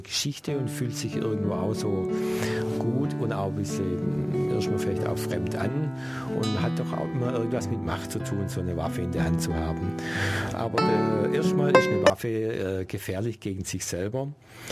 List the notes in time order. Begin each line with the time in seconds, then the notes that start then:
0.47 D3 D4
1.12 A3
1.44 F#3
1.76 F#4
2.09 A3
2.40 A2
2.72 D4
3.04 D3 D4
3.69 A3
4.01 F#3
4.33 F#4
4.66 A3
4.97 A2
5.30 D4
5.61 C3 E4
6.27 A3
6.43 B3
6.58 E3
6.92 G4
7.24 B3
7.56 G2
7.87 E4
8.20 C3 E4
8.85 B3
9.16 E3
9.50 G4
9.82 B3
10.14 G2
10.48 E4
10.78 D3 F#3 A3 A4
10.82 D4 F#4
11.12 F#4
11.43 F#3
11.75 D4 C5
12.06 D5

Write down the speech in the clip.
Geschichte und fühlt sich irgendwo auch so gut und auch ein bisschen hm, erstmal vielleicht auch fremd an und hat doch auch immer irgendwas mit Macht zu tun, so eine Waffe in der Hand zu haben. Aber erstmal ist eine Waffe äh, gefährlich gegen sich selber.